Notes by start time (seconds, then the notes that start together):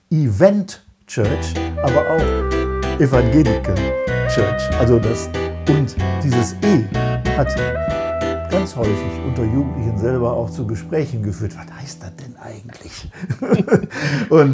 1.23 E2 E3 B3 D4 G4
1.55 E3 B3 D4 G4
1.77 D5
1.87 E3 B3 D4 G4 B4
2.18 C2 C3 G3 B3 E4 G4
2.23 A4
2.41 G4
2.51 C3 G3 B3 E4 G4
2.82 C3 G3 B3 E4 G4
3.13 C2 C3 E3 G3 C4 E4 A4
3.45 C3 E3 G3 C4 E4 A4
3.65 D5
3.76 C3 E3 G3 C4 E4 A4 C5
4.07 B1 B2 F#3 A3 D#4 F#4 B4
4.26 D#5
4.38 C2 B2 F#3 A3 D#4 F#4
4.70 D#2 B2 F#3 A3 D#4 F#4
5.02 E2 E3 B3 D4 G4
5.34 E3 B3 D4 G4
5.67 E3 B3 D4 G4
5.97 F#2 C3 E3 A3 E4 F#4
6.32 C3 E3 A3 E4 F#4
6.62 C3 E3 A3 E4 F#4
6.92 B1 B2 F#3 A3 D#4 F#4
7.25 C2 B2 F#3 A3 D#4 F#4
7.46 D#5
7.56 D#2 B2 F#3 A3 D#4 F#4 B4
7.76 E5
7.88 E2 E3 B3 D4 G4
8.21 E3 B3 D4 G4
8.51 E3 B3 D4 G4
8.81 E2 E3 B3 D4 G4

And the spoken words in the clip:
Event Church, aber auch Evangelical Church. Also das, und dieses E hat ganz häufig unter Jugendlichen selber auch zu Gesprächen geführt. Was heißt das denn eigentlich? und